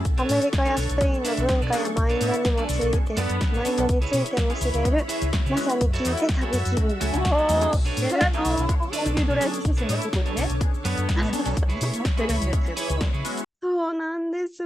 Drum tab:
CC |----------------|----------------|----------------|----------------|
HH |xxoxxxoxx-oxx-ox|xxoxxxoxx-oxx-ox|xxoxxxoxx-oxx-ox|xxoxxxoxxxoxx-ox|
SH |xxxxxxxxxxxxxxxx|xxxxxxxxxxxxxxxx|xxxxxxxxxxxxxxxx|xxxxxxxxxxxxxxxx|
SD |----o-------o---|----o-------o---|----o-------o---|----o------oo---|
BD |o---o---o---o---|o---o---o---o---|o---o---o---o---|o---o---o---o---|

CC |x---------------|----------------|----------------|
HH |xxoxxxoxx-oxx-ox|xxoxxxoxx-oxx-ox|xxoxxxoxx-oxx-ox|
SH |xxxxxxxxxxxxxxxx|xxxxxxxxxxxxxxxx|xxxxxxxxxxxxxxxx|
SD |----o-------o---|----o-------o---|----o-------o---|
BD |o---o---o---o---|o---o---o---o---|o---o---o---o---|